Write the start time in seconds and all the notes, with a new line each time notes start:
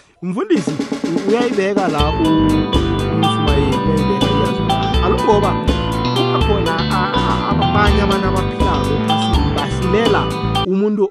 0.55 snare
0.67 snare
0.79 snare
0.92 snare
1.04 snare
1.16 snare
1.28 snare
1.40 snare
1.51 snare
1.77 snare
1.88 snare
1.98 A1 A2 A4, kick, closed hi-hat
2.25 G3 B4, closed hi-hat
2.38 G1
2.49 B3, closed hi-hat
2.73 G1 G4 B4, kick, snare, closed hi-hat
2.99 B3, closed hi-hat
3.13 A2
3.23 G4, closed hi-hat
3.48 G1 A2 A4, kick, closed hi-hat
3.72 G3 B4, closed hi-hat
3.86 C2
3.97 B3, closed hi-hat
4.21 A1 G4 B4, snare, closed hi-hat
4.45 B3, closed hi-hat
4.58 A1
4.69 E4 G4, closed hi-hat
4.83 G4
4.94 B1 B2 A4, kick, closed hi-hat
5.18 A3 B4, closed hi-hat
5.32 A1
5.43 D4, closed hi-hat
5.68 A1 F4 B4, kick, snare, closed hi-hat
5.92 B3, closed hi-hat
6.05 B2 D4
6.16 F4 G4, closed hi-hat
6.41 A1 B2 A4, kick, closed hi-hat
6.66 G3 B4, closed hi-hat
6.78 D2 A3
6.90 D4, closed hi-hat
7.14 B1 F4 B4, snare
7.29 snare
7.40 D4
7.51 E2, mid tom
7.62 F4 G4, mid tom
7.75 floor tom
7.85 A1 A2 E3 G3 A4, kick, closed hi-hat
7.90 B3 G4
8.11 G3 B4, closed hi-hat
8.25 G1
8.36 B3, closed hi-hat
8.60 G1 E4 B4, kick, snare, closed hi-hat
8.74 G4
8.84 B3, closed hi-hat
8.98 A2
9.08 E4 G4, closed hi-hat
9.22 G4
9.33 G1 A2 A4, kick, closed hi-hat
9.57 G3 B4, closed hi-hat
9.71 C2
9.82 B3, closed hi-hat
10.05 A1 G4 B4, snare, closed hi-hat
10.30 B3, closed hi-hat
10.43 A1
10.55 G4, closed hi-hat